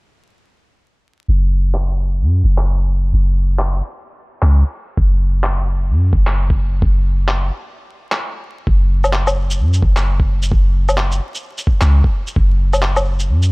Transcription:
1.28 808-style bass F#1
1.74 clap
2.21 808-style bass F#2
2.44 808-style bass F#1
2.58 clap
3.13 808-style bass F#1
3.59 clap
4.42 808-style bass C#2, clap
4.97 808-style bass F#1, kick
5.44 clap
5.90 808-style bass F#2
6.13 808-style bass F#1, kick
6.27 clap
6.50 kick
6.82 808-style bass F#1, kick
7.28 clap
8.12 clap
8.67 808-style bass F#1, kick
9.04 low woodblock, shaker
9.13 clap
9.27 low woodblock, shaker
9.50 shaker
9.59 808-style bass F#2
9.73 shaker
9.82 808-style bass F#1, kick
9.96 clap, shaker
10.20 kick
10.43 shaker
10.52 808-style bass F#1, kick
10.89 low woodblock, shaker
10.97 clap
11.12 shaker
11.35 shaker
11.58 shaker
11.67 kick
11.81 808-style bass C#2, clap, shaker
12.04 kick
12.27 shaker
12.36 808-style bass F#1, kick
12.73 low woodblock, shaker
12.82 clap
12.96 low woodblock, shaker
13.20 shaker
13.29 808-style bass F#2
13.43 shaker

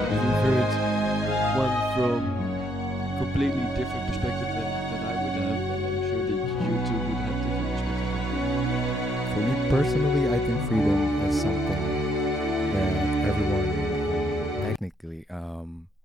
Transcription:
Already playing: harp D#3 F#3 B3 F#4 B4 D#5 F#5 D#6, grand piano B3 F#4 D#5, clarinet B4
0.07 double bass section G#1, harp G#2, grand piano G#2, cor anglais G#3, french horn section G#3, cello section G#3, viola section C5, clarinet C5, violin section D#5 G#5, flute D#5
0.30 harp D#3
0.49 harp C4
0.68 harp G#4
0.87 harp D#5
1.05 harp C5
1.25 grand piano C4 G#4 D#5, viola section F5, harp G#5
1.44 harp D#6
1.62 viola section D#5, harp G#5
1.82 harp C5
2.00 viola section C#4, harp D#5
2.19 harp F#2 G#4
2.24 harp C#4
2.28 harp A#4
2.33 harp C#5
2.38 double bass section F#1, grand piano F#2, cello section F#2, french horn section A#3, viola section C#5, violin section F#5
3.09 french horn section C#4
3.44 grand piano C#4, french horn section D#4
4.13 french horn section C#4
4.49 french horn section D#4
5.22 french horn section C#4
5.57 french horn section F#4
6.42 harp B2
6.47 harp C#4
6.51 harp F#4
6.56 harp B4
6.60 grand piano B1, double bass section B1, cello section B2, french horn section B3, viola section B4, violin section C#5 F#5
7.31 french horn section C#4
7.61 grand piano C#4, french horn section D#4
8.31 french horn section C#4
8.65 french horn section D#4
9.36 french horn section C#4
9.72 french horn section F#4
10.54 harp D3
10.59 harp D4
10.63 harp F#4
10.68 harp A4, viola section A4
10.72 grand piano D2, double bass section D2, cello section D3, french horn section D4, violin section D5 F#5
11.39 french horn section E4
11.70 grand piano D4, french horn section F#4
12.37 french horn section E4
12.72 french horn section D4
13.37 french horn section F#4
13.72 french horn section G#4
14.42 french horn section F#4
14.55 harp G2
14.60 harp D4
14.64 harp G4
14.69 harp B4

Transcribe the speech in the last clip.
Because we've heard one from completely different perspective than than I would have, and I'm sure that you two would have different perspectives on that as well. For me personally, I think freedom is something that everyone, uh, technically, um,